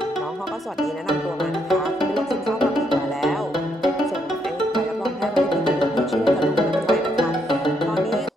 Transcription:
Already playing: D3 D5
0.01 G4
0.16 F#4
0.47 E4
0.79 D4
1.09 D3 A4 D5
1.40 E3
1.54 G4
1.71 F#3 F#4
1.85 E4
2.01 G3 D4
2.17 C#4
2.31 B3
2.47 A3
2.61 B2 C#4
2.76 D4
2.92 C#3 E4 E5
3.23 D3 F#4
3.55 E3 E4
3.84 F#3 C#4 F#5
3.99 D4
4.15 E4
4.30 F#4
4.45 G4
4.60 A4
4.75 A3 E5
5.05 B3
5.22 G#3
5.37 F#3 C#4
5.52 E3
5.67 D3 D4 D5
5.82 C#3
5.97 B2
6.13 A2
6.27 C#3 F#3
6.42 D3
6.57 E3 G#3 B4
6.73 C#5
6.89 F#3 A3 D5
7.05 E5
7.18 E3 B3 G#5
7.34 F#5
7.50 C#3 C#4 E5
7.65 D3
7.81 E3
7.97 F#3
8.12 G#3

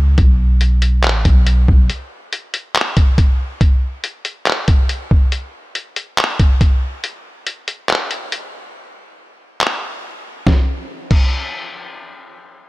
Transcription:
Already playing: C#2
0.18 B1, kick, closed hi-hat
0.61 closed hi-hat
0.82 closed hi-hat
1.04 A1, clap, closed hi-hat
1.25 B1, kick, closed hi-hat
1.47 closed hi-hat
1.68 B1, kick
1.90 closed hi-hat
2.33 closed hi-hat
2.54 closed hi-hat
2.75 clap, closed hi-hat
2.97 kick, closed hi-hat
3.18 kick, closed hi-hat
3.61 kick, closed hi-hat
4.04 closed hi-hat
4.25 closed hi-hat
4.46 clap, closed hi-hat
4.68 kick, closed hi-hat
4.89 closed hi-hat
5.11 kick
5.32 closed hi-hat
5.75 closed hi-hat
5.96 closed hi-hat
6.18 clap, closed hi-hat
6.39 kick, closed hi-hat
6.61 kick, closed hi-hat
7.04 closed hi-hat
7.47 closed hi-hat
7.68 closed hi-hat
7.89 clap, closed hi-hat
8.11 closed hi-hat
8.32 closed hi-hat
9.61 clap
10.47 kick, snare
11.11 kick, crash

